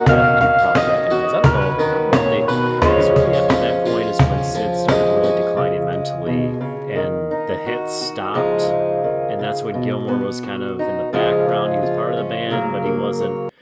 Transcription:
0.06 B2 D#3 C#4 F5, cajon bass
0.11 F#4
0.24 tambourine
0.41 D#3 F5, cajon bass, cajon slap
0.58 tambourine
0.75 C#4 D#5, cajon slap, tambourine
0.92 cajon slap, tambourine
1.10 F#4, tambourine
1.44 C#4 B4, cajon bass, tambourine
1.62 tambourine
1.78 D#3, cajon slap, tambourine
1.96 cajon slap
2.13 A#2 C#5, cajon slap, tambourine
2.48 B2 B4, cajon slap, tambourine
2.65 tambourine
2.82 C#3 F3 G#3 C#4 F4 C#5, cajon bass, cajon slap, tambourine
2.99 tambourine
3.16 F3, cajon bass, tambourine
3.33 tambourine
3.50 C#4, cajon slap, tambourine
3.68 cajon slap, tambourine
3.85 F4, tambourine
4.03 tambourine
4.19 C#4, cajon bass, tambourine
4.37 cajon slap, tambourine
4.54 F3, cajon slap, tambourine
4.72 tambourine
4.89 G#3, cajon slap, tambourine
5.07 tambourine
5.23 C#4, cajon slap, tambourine
5.41 tambourine
5.57 C#3
5.92 G#3
6.26 B2
6.61 C#3
6.96 D#3
7.31 D#4
7.66 F#4
8.01 F#4
8.34 C#3 F3 G#3 D#4 F4
8.70 G#3
9.04 D#3
9.39 C#3
9.74 B2
10.08 B3
10.44 F#4
10.79 D#4
11.13 C#3 F3 G#3 C#4 F4
11.48 G#3
11.83 F4
12.17 C#4
12.50 C#3 F#3 A#3 A#4
12.86 A#3
13.20 C#5

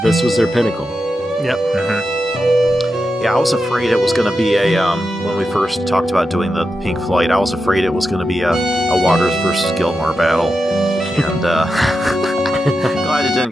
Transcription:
0.04 E3 B4 E5
0.32 D4
0.62 G4 C#5
0.89 B4
1.19 G4 C#5
1.31 D5
1.48 B4
1.76 D4 E5
2.05 B4
2.34 B2 B4 D5
2.63 E4
2.93 F#4 C#5
3.21 B4
3.49 F#4 B4
3.78 B4
4.07 E4
4.36 B4
4.63 E3 G4 B4
4.92 G3
5.19 B3
5.48 G4
5.75 B3
6.04 G4
6.30 G3
6.57 G4
6.84 D2 F#4
7.11 B3
7.39 A3
7.66 F#4
7.93 A3
8.21 F#4
8.49 B3 F#5
8.77 F#4
9.05 E3 G4 E5
9.33 G3
9.60 B3 C#5
9.88 G4
10.16 B3 D5
10.42 G4
10.70 G3
10.97 G4 E5
11.26 F#3 F#4 C#5
11.54 A3
11.82 C#4
12.11 F#4
12.38 C#4
12.66 F#4
12.94 A3 F#5
13.22 F#4

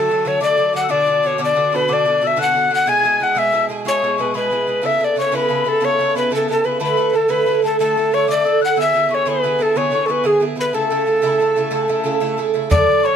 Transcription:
Already playing: A4 A5
0.09 D3 F#3 A3 F#4
0.25 D3 F#3 A3 F#4 C#5
0.40 D3 F#3 A3 F#4 D5 D6
0.58 D3 F#3 A3 F#4
0.73 D3 F#3 A3 F#4 F#5
0.83 E6
0.88 B2 D3 D4 F#4 D5 D6
1.06 B2 D3 D4 F#4
1.23 B2 D3 D4 F#4 C#5
1.38 B2 D3 D4 F#4 D6
1.44 D5
1.55 B2 D3 D4 F#4
1.72 B2 D3 D4 F#4 B4 B5
1.88 B2 D3 D4 F#4 D6
1.93 D5
2.05 B2 D3 D4 F#4
2.21 B2 D3 D4 F#4 E6
2.27 E5
2.36 B2 D3 D4 F#4 F#6
2.42 F#5
2.53 B2 D3 D4 F#4
2.70 B2 D3 D4 F#4
2.75 F#5
2.86 B2 G#3 E4 G#4 G#5 G#6
3.04 B2 G#3 E4 G#4
3.20 B2 G#3 E4 G#4 F#5 F#6
3.35 B2 G#3 E4 G#4 E5 E6
3.52 B2 G#3 E4 G#4
3.69 B2 G#3 E4 G#4
3.85 B2 G#3 E4 G#4 C#5 C#6
4.03 B2 G#3 E4 G#4
4.18 B2 G#3 E4 G#4 B4
4.34 B2 G#3 E4 G#4 B4 B5
4.50 B2 G#3 E4 G#4
4.67 B2 G#3 E4 G#4
4.82 C#3 B3 E4 A4 E6
4.86 E5
4.98 C#3 B3 E4 A4
5.04 D5
5.15 C#3 B3 E4 A4 C#6
5.20 C#5
5.31 C#3 B3 E4 A4 B4 B5
5.48 C#3 B3 E4 A4
5.64 C#3 B3 E4 A4
5.69 A4
5.80 C#3 B3 E4 A4
5.85 C#5 C#6
5.98 C#3 B3 E4 A4
6.15 C#3 B3 E4 A4 B4 B5
6.30 C#3 B3 E4 A4 A5
6.35 A4
6.48 C#3 B3 E4 A4 A5
6.64 C#3 B3 E4 A4 B4 B5
6.80 D3 A3 E4 A4 B5
6.85 B4
6.97 D3 A3 E4 A4
7.10 D3 A3 E4 B4 A5
7.14 A4
7.28 D3 A3 E4 A4 B4 B5
7.46 D3 A3 E4 A4
7.62 D3 A3 E4 A4 A5
7.79 D3 A3 E4 A4 A5
7.97 D3 A3 E4 A4
8.12 D3 A3 E4 A4 C#5 C#6
8.27 D3 A3 E4 A4 D5 D6
8.44 D3 A3 E4 A4 E6
8.60 D3 A3 E4 A4 F#6
8.65 F#5
8.76 D3 B3 E4 G#4 E6
8.81 E5
8.94 D3 B3 E4 G#4
9.09 D3 B3 E4 G#4 C#6
9.15 C#5
9.26 D3 B3 E4 G#4 B4 B5
9.43 D3 B3 E4 G#4
9.59 D3 B3 E4 G#4 A4 A5
9.76 D3 B3 E4 G#4 C#5 C#6
9.91 D3 B3 E4 G#4 C#6
10.06 D3 B3 E4 G#4 A4
10.11 B4
10.24 D3 B3 E4 G#4 G#5
10.40 D3 B3 E4 G#4
10.55 D3 B3 E4 G#4 B5
10.61 B4
10.73 C#3 A3 E4 A4 A5
10.90 C#3 A3 E4 A4
11.06 C#3 A3 E4 A4
11.22 C#3 A3 E4 A4
11.26 A5 B5
11.40 C#3 A3 E4 A4
11.56 C#3 A3 E4 A4
11.70 C#3 A3 E4 A4
11.82 G#5 A5
11.88 C#3 A3 E4 A4
12.04 C#3 A3 E4 A4
12.20 C#3 A3 E4 A4
12.37 C#3 A3 E4 A4
12.53 C#3 A3 E4 A4
12.70 D3 F#3 A3 A4 D5 D6, bodhran
12.81 bodhran
12.89 bodhran
13.03 D3 F#3 A3 A4 C#5 C#6, bodhran

